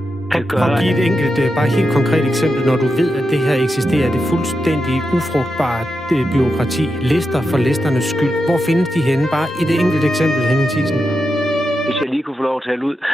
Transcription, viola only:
0.69 1.75 A#4 medium
1.73 2.84 G#4 medium
2.82 3.98 G4 medium
3.99 6.40 F4 medium
6.38 7.56 G4 soft
7.57 9.25 A#4 medium
9.24 9.79 C5 medium
9.77 10.90 D#5 medium
10.89 11.97 D5 medium
11.97 12.03 C5 medium

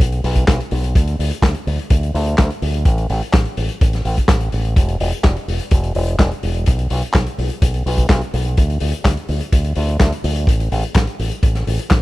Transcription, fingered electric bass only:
0.00 0.21 B1 medium
0.24 0.45 B1 medium
0.48 0.58 B1 loud
0.72 0.93 B1 loud
0.95 1.16 D2 loud
1.19 1.30 D2 medium
1.42 1.53 D2 medium
1.67 1.77 D2 medium
1.90 2.11 D2 medium
2.14 2.35 D2 medium
2.39 2.49 D2 loud
2.62 2.83 D2 loud
2.85 3.07 A1 loud
3.10 3.20 A1 medium
3.34 3.44 A1 medium
3.57 3.68 A1 medium
3.81 4.02 A1 medium
4.05 4.15 A1 medium
4.29 4.50 A1 medium
4.53 4.74 A1 medium
4.76 4.97 E1 loud
5.00 5.11 E1 medium
5.24 5.34 E1 medium
5.48 5.58 E1 medium
5.72 5.92 E1 medium
5.95 6.16 E1 medium
6.19 6.30 E1 loud
6.43 6.64 E1 loud
6.68 6.88 B1 loud
6.91 7.01 B1 medium
7.15 7.25 B1 medium
7.38 7.49 B1 medium
7.62 7.83 B1 medium
7.86 8.07 B1 medium
8.10 8.20 B1 loud
8.34 8.54 B1 loud
8.58 8.78 D2 loud
8.81 8.92 D2 medium
9.05 9.15 D2 medium
9.29 9.39 D2 medium
9.52 9.73 D2 medium
9.76 9.97 D2 medium
10.00 10.11 D2 loud
10.24 10.45 D2 loud
10.47 10.68 A1 loud
10.72 10.82 A1 medium
10.95 11.06 A1 medium
11.19 11.30 A1 medium
11.43 11.64 A1 medium
11.67 11.77 A1 medium
11.91 12.01 A1 medium

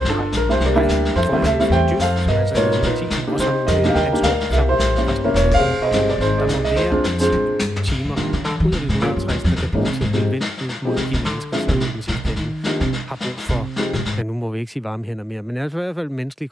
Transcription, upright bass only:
0.04 0.31 G1 medium
0.32 0.59 A#1 medium
0.60 0.87 C2 medium
0.88 1.15 D2 medium
1.15 1.31 F2 medium
1.32 muted upright bass stroke soft
1.42 1.69 D2 medium
1.70 1.97 E2 medium
1.98 2.25 F2 medium
2.26 2.54 G2 medium
2.54 2.82 G#2 medium
2.83 3.10 A#2 medium
3.11 3.38 B2 medium
3.39 3.66 C3 medium
3.68 3.94 F2 medium
3.95 4.22 D#2 medium
4.22 4.49 D2 medium
4.50 4.78 C2 medium
4.79 5.06 A#1 medium
5.06 5.33 G1 medium
5.34 5.62 E1 medium
5.62 5.78 F1 medium
5.79 muted upright bass stroke soft
5.91 6.18 G1 medium
6.18 6.46 G#1 medium
6.47 6.75 C2 medium
6.75 7.03 D2 medium
7.04 7.31 F2 medium
7.32 7.59 A#2 medium
7.60 7.87 G2 medium
8.05 8.16 G#2 medium
8.17 8.33 A#2 medium
8.33 8.45 C#3 medium
8.45 8.60 D3 medium
8.60 8.72 D#3 medium
8.72 8.88 C3 medium
8.89 9.02 G#2 medium
9.02 9.16 A#2 medium
9.16 9.28 G2 medium
9.29 9.44 D#2 medium
9.44 9.56 F2 medium
9.57 9.72 E2 medium
9.72 9.84 G#2 medium
9.86 10.00 C3 medium
10.01 10.27 G#2 medium
10.97 11.13 C3 medium
11.14 11.25 C#3 medium
11.25 11.68 D3 medium
11.69 11.80 C3 medium
12.09 12.24 B2 medium
12.25 12.36 C#3 medium
12.37 12.78 D#3 medium
12.81 12.88 C3 medium
13.49 13.90 C3 medium
13.93 14.05 A#2 medium
14.06 14.21 G#2 medium

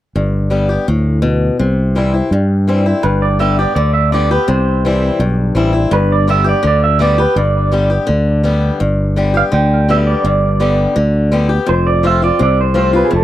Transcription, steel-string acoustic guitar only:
0.16 0.84 G2 medium
0.50 0.68 D3 soft
0.50 0.68 G3 medium
0.50 0.68 B3 medium
0.50 0.68 G4 medium
0.69 0.87 B3 soft
0.69 0.86 G4 soft
0.88 1.22 A2 medium
1.22 1.57 B2 medium
1.59 2.28 C3 medium
1.95 2.13 E3 medium
1.95 2.13 G3 soft
1.95 2.13 C4 medium
1.95 2.12 E4 medium
2.14 2.31 C4 soft
2.14 2.31 E4 soft
2.32 3.00 G2 medium
2.68 2.85 E3 medium
2.68 2.85 G3 medium
2.68 2.85 C4 medium
2.68 2.85 E4 medium
2.86 3.03 C4 soft
2.86 3.03 E4 medium
3.03 3.72 G2 medium
3.39 3.57 D3 medium
3.39 3.57 G3 medium
3.39 3.57 B3 medium
3.39 3.58 G4 medium
3.59 3.76 B3 soft
3.59 3.75 G4 medium
3.76 4.11 D3 medium
4.12 4.29 D3 medium
4.12 4.30 G3 medium
4.12 4.30 B3 medium
4.12 4.30 G4 medium
4.31 4.48 B3 soft
4.31 4.47 G4 medium
4.48 5.16 C3 medium
4.85 5.18 E3 medium
4.85 5.19 G3 medium
4.85 5.19 C4 medium
4.85 5.19 E4 medium
5.20 5.88 G2 medium
5.55 5.73 E3 medium
5.55 5.73 G3 medium
5.55 5.73 C4 medium
5.55 5.72 E4 medium
5.73 5.91 C4 soft
5.73 5.91 E4 medium
5.91 6.60 G2 medium
6.28 6.45 D3 medium
6.28 6.45 G3 medium
6.28 6.45 B3 medium
6.28 6.43 G4 medium
6.44 6.63 B3 soft
6.44 6.62 G4 medium
6.63 6.98 D3 medium
6.99 7.17 D3 medium
6.99 7.17 G3 medium
6.99 7.18 B3 medium
6.99 7.17 G4 medium
7.18 7.36 B3 soft
7.18 7.35 G4 medium
7.36 8.05 G2 medium
7.72 7.89 D3 medium
7.72 7.89 G3 medium
7.72 7.90 B3 medium
7.72 7.89 G4 medium
7.90 8.08 B3 soft
7.90 8.07 G4 medium
8.07 8.42 D3 medium
8.43 8.78 D3 medium
8.43 8.78 G3 medium
8.43 8.79 B3 medium
8.43 8.79 G4 medium
8.80 9.49 G2 medium
9.16 9.34 D3 medium
9.16 9.34 G3 medium
9.16 9.34 B3 medium
9.16 9.33 G4 medium
9.34 9.52 B3 soft
9.34 9.51 G4 medium
9.52 9.87 D3 medium
9.89 10.23 D3 medium
9.89 10.23 G3 medium
9.89 10.23 B3 medium
9.89 10.23 G4 medium
10.24 10.93 G2 medium
10.60 10.94 D3 medium
10.60 10.95 G3 medium
10.60 10.95 B3 medium
10.60 10.95 G4 medium
10.96 11.30 D3 medium
11.32 11.49 D3 medium
11.32 11.49 G3 medium
11.32 11.49 B3 medium
11.32 11.48 G4 medium
11.49 11.68 B3 soft
11.49 11.67 G4 medium
11.66 12.36 F2 medium
12.03 12.21 F3 medium
12.03 12.21 A3 medium
12.03 12.22 C4 medium
12.03 12.21 F4 medium
12.22 12.40 C4 soft
12.22 12.40 F4 medium
12.39 13.08 C3 medium
12.74 12.93 F3 medium
12.74 12.93 A3 medium
12.74 12.93 C4 medium
12.74 12.92 F4 medium
12.93 13.12 C4 soft
12.93 13.11 F4 medium
13.11 13.23 F2 medium

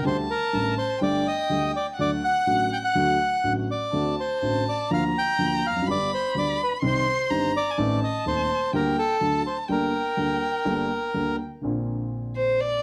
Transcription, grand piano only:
0.04 0.25 D2 medium
0.04 0.25 D3 medium
0.04 0.25 G3 medium
0.04 0.25 A3 medium
0.04 0.25 G4 medium
0.53 0.73 A1 soft
0.53 0.73 A2 soft
0.53 0.73 D3 soft
0.53 0.73 G3 soft
0.53 0.73 A3 soft
0.53 0.73 G4 soft
1.01 1.22 G1 medium
1.01 1.22 G2 medium
1.01 1.21 D3 medium
1.01 1.22 G3 medium
1.01 1.22 A3 medium
1.01 1.22 G4 medium
1.49 1.70 D2 soft
1.49 1.70 D3 medium
1.49 1.70 G3 soft
1.49 1.70 A3 soft
1.49 1.70 G4 soft
1.98 2.19 D2 medium
1.98 2.19 D3 medium
1.98 2.19 F#3 soft
1.98 2.19 A3 soft
1.98 2.19 F#4 medium
2.46 2.67 A1 soft
2.46 2.67 A2 soft
2.46 2.67 D3 soft
2.46 2.67 F#3 soft
2.46 2.67 A3 soft
2.46 2.67 F#4 soft
2.95 3.16 D2 medium
2.95 3.16 D3 medium
2.95 3.16 F#3 medium
2.95 3.16 A3 medium
2.95 3.16 F#4 medium
3.44 3.65 A1 soft
3.44 3.65 A2 soft
3.44 3.65 D3 soft
3.44 3.65 F#3 soft
3.44 3.65 A3 soft
3.44 3.65 F#4 soft
3.93 4.14 D2 medium
3.93 4.14 D3 medium
3.93 4.13 A3 medium
3.93 4.14 C4 soft
3.93 4.14 F#4 medium
4.42 4.63 A1 soft
4.42 4.63 A2 soft
4.42 4.62 D3 soft
4.42 4.63 A3 soft
4.42 4.63 C4 soft
4.42 4.63 F#4 soft
4.90 5.11 D2 medium
4.90 5.11 D3 medium
4.90 5.11 F3 medium
4.90 5.11 A#3 medium
4.90 5.11 F4 medium
5.39 5.59 D2 soft
5.39 5.60 D3 soft
5.39 5.59 F3 soft
5.39 5.59 A#3 soft
5.39 5.60 F4 soft
5.70 5.76 E2 soft
5.76 5.82 F2 soft
5.82 5.87 F#2 medium
5.88 6.08 G1 medium
5.88 6.08 G2 medium
5.88 6.07 D3 soft
5.88 6.08 G3 soft
5.88 6.08 B3 medium
5.88 6.08 G4 medium
6.35 6.55 D2 soft
6.35 6.55 D3 soft
6.35 6.55 G3 soft
6.35 6.55 B3 soft
6.35 6.55 G4 soft
6.82 7.02 C2 medium
6.82 7.03 C3 medium
6.82 7.02 D#3 medium
6.82 7.02 G3 medium
6.82 7.03 C4 medium
6.82 7.03 G4 medium
7.30 7.51 G1 soft
7.30 7.50 G2 medium
7.30 7.50 D#3 soft
7.30 7.50 G3 soft
7.30 7.50 C4 soft
7.30 7.51 G4 soft
7.78 7.98 A1 medium
7.78 7.98 A2 medium
7.78 7.98 D#3 medium
7.78 7.98 A3 medium
7.78 7.98 C4 soft
7.78 7.98 A4 medium
8.26 8.46 D#1 soft
8.26 8.46 D#2 soft
8.26 8.46 D#3 soft
8.26 8.46 A3 soft
8.26 8.46 C4 soft
8.26 8.46 A4 soft
8.73 8.94 D2 medium
8.73 8.93 D3 medium
8.73 8.93 G3 medium
8.73 8.94 A#3 soft
8.73 8.94 G4 medium
9.21 9.41 D2 soft
9.21 9.41 D3 medium
9.21 9.41 F#3 soft
9.21 9.41 A3 soft
9.21 9.41 D4 soft
9.21 9.41 A4 soft
9.69 9.89 G1 medium
9.69 9.89 G2 medium
9.69 9.89 G3 medium
9.69 9.89 A#3 soft
9.69 9.89 D4 soft
9.69 9.90 A4 medium
10.17 10.37 D2 soft
10.17 10.38 D3 soft
10.17 10.37 G3 soft
10.17 10.37 A#3 soft
10.17 10.38 D4 soft
10.17 10.38 A4 soft
10.65 10.86 G1 medium
10.65 10.86 G2 medium
10.65 10.86 G3 medium
10.65 10.86 A#3 medium
10.65 10.86 D4 soft
10.65 10.86 A4 medium
11.14 11.35 D2 soft
11.14 11.35 D3 soft
11.14 11.35 G3 soft
11.14 11.35 A#3 soft
11.14 11.35 D4 soft
11.14 11.35 A4 soft
11.61 12.82 A#1 medium
11.61 12.82 A#2 medium
11.61 12.82 D3 soft
11.61 12.82 A#3 soft
11.61 12.82 C4 soft
11.65 12.82 F4 soft

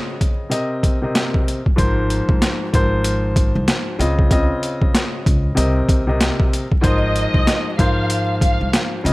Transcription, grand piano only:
0.00 0.52 C#3 medium
0.00 0.49 C4 medium
0.00 0.52 F4 medium
0.00 0.50 D#5 loud
0.50 0.97 C3 medium
0.50 0.97 C4 medium
0.50 0.98 A#4 medium
0.50 0.98 D#5 loud
1.02 1.59 C3 medium
1.02 1.60 C4 medium
1.02 1.60 A#4 medium
1.02 1.60 D#5 medium
1.76 2.66 G#2 loud
1.76 2.66 F3 medium
1.76 2.67 A#4 medium
1.76 2.67 C5 loud
2.73 3.99 G#2 medium
2.73 4.00 F3 medium
2.73 4.00 A#4 medium
2.73 4.00 C5 loud
3.99 4.29 C#3 medium
3.99 4.29 C4 medium
3.99 4.29 F4 medium
3.99 4.30 D#5 loud
4.30 5.57 C#3 medium
4.30 5.54 C4 medium
4.30 5.58 F4 medium
4.30 5.56 D#5 loud
5.55 6.02 C3 medium
5.55 6.03 C4 medium
5.55 6.03 A#4 medium
5.55 6.03 D#5 loud
6.07 6.65 C3 loud
6.07 6.65 C4 medium
6.07 6.65 A#4 medium
6.07 6.66 D#5 loud
6.81 7.71 G#2 loud
6.81 7.72 F3 medium
6.81 7.72 A#4 medium
6.81 7.72 C5 loud
7.78 9.04 G#2 medium
7.78 9.05 F3 medium
7.78 9.05 A#4 medium
7.78 9.06 C5 loud
9.04 9.12 C#3 loud
9.04 9.12 C4 medium
9.04 9.12 F4 medium
9.04 9.12 D#5 loud

